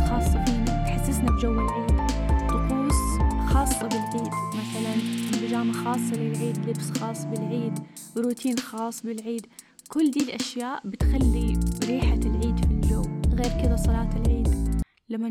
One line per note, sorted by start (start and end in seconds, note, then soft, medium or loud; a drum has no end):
0.00 0.18 C1 loud
0.00 0.66 D3 medium
0.00 1.26 D3 medium
0.00 0.46 F3 medium
0.00 1.26 D4 medium
0.00 4.48 D5 medium
0.00 1.24 F5 medium
0.06 1.06 A3 medium
0.06 0.34 F5 medium
0.06 closed hi-hat medium
0.16 0.26 D2 loud
0.26 1.09 D1 loud
0.26 kick loud
0.26 closed hi-hat medium
0.36 0.45 G5 medium
0.47 0.87 E3 medium
0.47 snare loud
0.47 closed hi-hat medium
0.67 1.27 D3 medium
0.67 1.24 F5 medium
0.67 snare loud
0.67 closed hi-hat medium
0.87 1.28 F3 medium
0.87 closed hi-hat medium
1.07 1.27 D2 loud
1.07 1.28 A3 medium
1.28 1.67 A1 loud
1.28 2.28 A2 loud
1.28 4.49 A3 medium
1.28 4.49 E4 medium
1.28 4.49 C5 medium
1.28 1.56 D6 loud
1.28 kick loud
1.28 closed hi-hat medium
1.48 2.48 E3 medium
1.58 1.66 C6 medium
1.68 2.68 A3 medium
1.68 1.97 A#5 medium
1.68 closed hi-hat medium
1.89 2.27 A1 loud
1.89 kick loud
1.89 closed hi-hat medium
1.99 2.07 A5 medium
2.09 3.10 E4 medium
2.09 snare loud
2.09 closed hi-hat medium
2.29 2.68 A1 loud
2.29 2.88 A2 medium
2.29 2.46 A5 medium
2.29 kick medium
2.29 closed hi-hat medium
2.39 closed hi-hat soft
2.49 3.09 E3 medium
2.49 2.87 D6 medium
2.49 closed hi-hat medium
2.69 3.29 A3 medium
2.69 closed hi-hat medium
2.90 3.12 A1 loud
2.90 3.90 A2 medium
2.90 3.19 C6 loud
2.90 kick loud
2.90 closed hi-hat medium
3.10 3.20 C2 loud
3.10 4.10 E3 medium
3.20 3.49 A1 loud
3.20 3.28 A5 medium
3.20 kick medium
3.30 4.30 A3 medium
3.30 3.59 A5 medium
3.30 closed hi-hat medium
3.51 3.70 A1 loud
3.51 kick loud
3.51 open hi-hat medium
3.61 3.89 G5 medium
3.71 4.52 E4 medium
3.71 snare loud
3.71 closed hi-hat medium
3.81 cross-stick medium
3.91 4.51 A2 medium
3.91 4.29 A5 medium
3.91 snare medium
3.91 closed hi-hat soft
3.96 closed hi-hat soft
4.01 closed hi-hat soft
4.06 closed hi-hat medium
4.11 4.52 E3 medium
4.11 closed hi-hat medium
4.18 closed hi-hat medium
4.25 closed hi-hat soft
4.32 4.52 A3 medium
4.32 4.49 C6 medium
4.32 open hi-hat medium
4.52 5.52 A#2 medium
4.52 closed hi-hat medium
4.52 downlifter medium
4.72 5.72 F3 medium
4.72 open hi-hat medium
4.93 5.93 A#3 medium
4.93 closed hi-hat soft
4.99 closed hi-hat soft
5.06 closed hi-hat soft
5.13 closed hi-hat medium
5.18 closed hi-hat medium
5.20 closed hi-hat medium
5.23 closed hi-hat medium
5.26 closed hi-hat medium
5.28 closed hi-hat medium
5.33 6.14 F4 medium
5.33 snare loud
5.33 closed hi-hat medium
5.53 6.14 A#2 medium
5.53 closed hi-hat medium
5.73 6.14 F3 medium
5.73 closed hi-hat medium
5.94 6.14 A#3 medium
5.94 closed hi-hat medium
6.14 7.14 D3 medium
6.14 closed hi-hat medium
6.34 7.35 F3 medium
6.34 open hi-hat medium
6.55 7.55 A3 medium
6.55 closed hi-hat medium
6.75 closed hi-hat medium
6.95 7.76 E4 medium
6.95 snare loud
6.95 closed hi-hat medium
7.16 7.76 D3 medium
7.16 closed hi-hat medium
7.36 7.76 F3 medium
7.36 closed hi-hat medium
7.56 7.76 A3 medium
7.76 closed hi-hat medium
7.97 open hi-hat medium
8.17 closed hi-hat soft
8.24 closed hi-hat soft
8.30 closed hi-hat soft
8.37 closed hi-hat medium
8.42 closed hi-hat medium
8.44 closed hi-hat medium
8.47 closed hi-hat medium
8.51 closed hi-hat medium
8.52 closed hi-hat medium
8.57 snare loud
8.57 closed hi-hat medium
8.78 closed hi-hat medium
8.98 closed hi-hat medium
9.18 closed hi-hat medium
9.38 closed hi-hat medium
9.59 closed hi-hat medium
9.79 closed hi-hat soft
9.86 closed hi-hat soft
9.93 closed hi-hat soft
9.99 closed hi-hat medium
10.06 closed hi-hat medium
10.13 closed hi-hat medium
10.19 snare loud
10.19 closed hi-hat medium
10.40 snare medium
10.40 closed hi-hat soft
10.50 closed hi-hat soft
10.60 closed hi-hat medium
11.00 11.20 A#1 loud
11.00 12.01 A#2 medium
11.00 kick loud
11.00 closed hi-hat medium
11.21 11.70 A#1 loud
11.21 12.21 F3 medium
11.21 kick medium
11.21 open hi-hat medium
11.41 12.41 A#3 medium
11.41 closed hi-hat soft
11.48 closed hi-hat soft
11.55 closed hi-hat soft
11.62 closed hi-hat medium
11.67 closed hi-hat medium
11.68 closed hi-hat medium
11.72 closed hi-hat medium
11.75 closed hi-hat medium
11.77 closed hi-hat medium
11.82 12.63 F4 medium
11.82 snare loud
11.82 closed hi-hat medium
12.02 12.34 A#1 loud
12.02 12.62 A#2 medium
12.02 kick medium
12.02 closed hi-hat medium
12.22 12.63 F3 medium
12.22 closed hi-hat medium
12.32 12.49 D2 loud
12.43 12.63 A#3 medium
12.43 closed hi-hat medium
12.48 12.62 A#1 loud
12.63 12.82 D1 loud
12.63 13.63 D3 medium
12.63 kick loud
12.63 closed hi-hat medium
12.83 13.03 D1 loud
12.83 13.83 F3 medium
12.83 kick medium
12.83 open hi-hat medium
13.03 14.03 A3 medium
13.03 closed hi-hat medium
13.24 13.56 D1 loud
13.24 kick loud
13.24 closed hi-hat medium
13.44 14.25 E4 medium
13.44 snare loud
13.44 closed hi-hat medium
13.54 13.64 D2 loud
13.64 13.84 D1 loud
13.64 14.25 D3 medium
13.64 kick medium
13.64 closed hi-hat medium
13.84 14.23 D1 loud
13.84 14.25 F3 medium
13.84 kick loud
13.84 closed hi-hat medium
14.05 14.25 A3 medium
14.25 14.45 A1 loud
14.25 14.82 A2 medium
14.25 kick loud
14.25 closed hi-hat medium
14.45 14.82 A1 loud
14.45 14.82 E3 medium
14.45 kick medium
14.45 open hi-hat medium
14.66 14.82 A3 medium
14.66 closed hi-hat soft
14.72 closed hi-hat soft
14.79 closed hi-hat soft